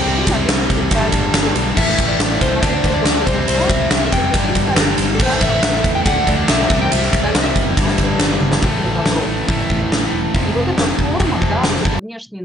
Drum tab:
CC |----------------|x---------------|----------------|x---------------|
RD |--x-x-x-x-x-x-x-|--x-x-x-x-x-x-x-|x-x-x-x-x-x-x-x-|--x-x-x-x-x-x-x-|
HH |----------------|----------------|----------------|----------------|
SD |----o-------o---|-o--o-------o---|-o--o-------o---|-o--o-------o---|
T1 |----------------|----------------|----------------|----------------|
BD |--o---o-o-o-----|o-o---o-o-o---o-|--o---o-o-o-----|o-o---o-o-o---o-|

CC |----------------|----------------|----------------|
RD |x-x-x-x-x-x-x---|----------------|----------------|
HH |----------------|o---o---o---o---|o---o---o---o---|
SD |-o--o----o--o--o|----o-------o---|----o-------oo--|
T1 |--------------o-|----------------|----------------|
BD |--o---o-o-o-----|o-------o-o-----|o-----o-o-o---o-|